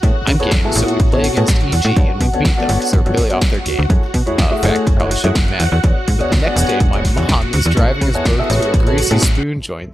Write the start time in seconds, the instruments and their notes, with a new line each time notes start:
Already playing: string machine F#4 F#5
0.03 fm bass A2, grand piano B3 E4 G#4 A4 C#5, kick, closed hi-hat
0.27 fm bass C#3, kick, open hi-hat
0.39 fm bass E2, grand piano B3 E4 G#4 A4 C#5, closed hi-hat
0.51 fm bass E2, kick, snare, closed hi-hat
0.64 grand piano B3 E4 G#4 A4 E5
0.75 fm bass A1, grand piano B3 E4 G#4 A4 C#5, open hi-hat
0.88 closed hi-hat
1.00 fm bass A1, kick, closed hi-hat
1.12 grand piano B3 E4 G#4 A4 C#5, closed hi-hat
1.24 open hi-hat
1.36 fm bass A2, grand piano B3 E4 G#4 A4 C#5, closed hi-hat
1.48 fm bass A1, kick, snare, closed hi-hat
1.61 closed hi-hat
1.72 fm bass E2, open hi-hat
1.85 fm bass A2
1.96 fm bass G2, grand piano B3 D4 F#4 A4 C#5, kick, closed hi-hat
2.21 fm bass B2, kick, open hi-hat
2.33 fm bass D2, grand piano B3 D4 F#4 A4 C#5, closed hi-hat
2.45 fm bass D2, kick, snare, closed hi-hat
2.57 grand piano B3 D4 F#4 A4 D5
2.68 fm bass G1, grand piano B3 D4 F#4 A4 C#5, open hi-hat
2.82 closed hi-hat
2.93 fm bass G1, kick, closed hi-hat
3.05 fm bass G1, grand piano B3 D4 F#4 A4 C#5, closed hi-hat
3.17 kick, snare, open hi-hat
3.30 grand piano B3 D4 F#4 A4 C#5, closed hi-hat
3.41 kick, snare, closed hi-hat
3.54 closed hi-hat
3.66 fm bass D2, open hi-hat
3.79 fm bass D2
3.89 fm bass F#2, grand piano A3 E4 F#4 G#4 C#5, string machine F#4 F#5, kick, closed hi-hat
4.14 fm bass B2, kick, open hi-hat
4.26 fm bass E2, grand piano A3 E4 F#4 G#4 C#5, closed hi-hat
4.38 fm bass E2, kick, snare, closed hi-hat
4.50 grand piano A3 E4 F#4 G#4 E5
4.63 fm bass F#1, grand piano A3 E4 F#4 G#4 C#5, open hi-hat
4.76 closed hi-hat
4.87 fm bass F#1, kick, closed hi-hat
4.99 grand piano A3 E4 F#4 G#4 C#5, closed hi-hat
5.11 open hi-hat
5.23 fm bass F#2, grand piano A3 E4 F#4 G#4 C#5, closed hi-hat
5.35 fm bass F#1, kick, snare, closed hi-hat
5.48 closed hi-hat
5.60 fm bass E2, open hi-hat
5.72 fm bass E2
5.84 fm bass E2, grand piano B3 D4 F#4 G#4 C#5, kick, closed hi-hat
6.08 fm bass G#2, kick, open hi-hat
6.20 fm bass D2, grand piano B3 D4 F#4 G#4 C#5, closed hi-hat
6.32 fm bass D2, kick, snare, closed hi-hat
6.44 grand piano B3 D4 F#4 G#4 D5
6.56 fm bass E1, grand piano B3 D4 F#4 G#4 C#5, open hi-hat
6.69 closed hi-hat
6.80 fm bass E1, kick, closed hi-hat
6.93 grand piano B3 D4 F#4 G#4 C#5, closed hi-hat
7.04 kick, snare, open hi-hat
7.17 fm bass E2, grand piano B3 D4 F#4 G#4 C#5, closed hi-hat
7.29 fm bass E1, kick, snare, closed hi-hat
7.42 closed hi-hat
7.53 fm bass D2, open hi-hat
7.66 fm bass E2
7.77 fm bass A2, grand piano B3 E4 G#4 A4 C#5, kick, closed hi-hat
8.01 fm bass C#3, kick, open hi-hat
8.14 fm bass E2, grand piano B3 E4 G#4 A4 C#5, closed hi-hat
8.25 fm bass E2, kick, snare, closed hi-hat
8.38 grand piano B3 E4 G#4 A4 E5
8.50 fm bass A1, grand piano B3 E4 G#4 A4 C#5, open hi-hat
8.62 closed hi-hat
8.74 fm bass A1, kick, closed hi-hat
8.86 grand piano B3 E4 G#4 A4 C#5, closed hi-hat
8.98 open hi-hat
9.10 fm bass A2, grand piano B3 E4 G#4 A4 C#5, closed hi-hat
9.22 fm bass A1, kick, snare, closed hi-hat
9.35 closed hi-hat